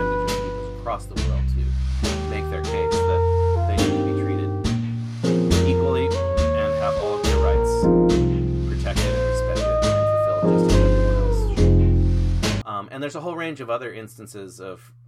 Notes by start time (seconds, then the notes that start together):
Already playing: G1 F3 G3 B3 D4 G4 B4
0.27 snare, hi-hat pedal
1.16 C2, brush sweep, snare
2.02 D#2, snare, hi-hat pedal
2.07 G4
2.63 snare
2.68 A#4
2.91 F2, brush sweep, snare
3.56 F4
3.77 G2 D#3 A#3 C4 D4 G4, snare, hi-hat pedal
3.84 G4
4.64 A#2, brush sweep, snare
5.23 F3 A#3 C4 C#4 G#4, snare
5.50 F2, snare, hi-hat pedal
5.56 A#4
6.10 snare
6.15 C#5
6.37 D#2, brush sweep, snare
6.97 muted upright bass stroke
7.01 G#4
7.23 C#2, snare, hi-hat pedal
7.29 A#4
7.53 A#1
7.83 G1 F3 G#3 C4 D#4 F4
8.09 C2, brush sweep, snare
8.96 A#1, snare, hi-hat pedal
9.02 C5
9.55 snare
9.60 D#5
9.82 G#1, brush sweep, snare
10.42 F3 G#3 C4 D#4 G#4 A#4
10.68 G1, snare, hi-hat pedal
10.73 C5
11.56 F1 F3 G#3 C4 D#4 G#4, brush sweep, snare
12.42 G#1, snare, hi-hat pedal